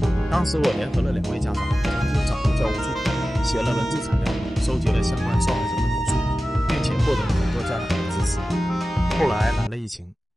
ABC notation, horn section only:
X:1
M:4/4
L:1/16
Q:"Swing 16ths" 1/4=99
K:Fm
V:1 name="Horn section"
[F_cd]4 z6 [Fce]3 z3 | [B^d]4 z6 [B=e]3 z3 | [Ge]4 z4 [=EB^d]2 [B=e]3 z3 | [Ge]4 z6 [Ge]3 z3 |]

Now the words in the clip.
当时我联合了两位家长，曾经找过教务处，写了文字材料，收集了相关受害者的口述，并且获得了很多家长的支持。后来来了疫情，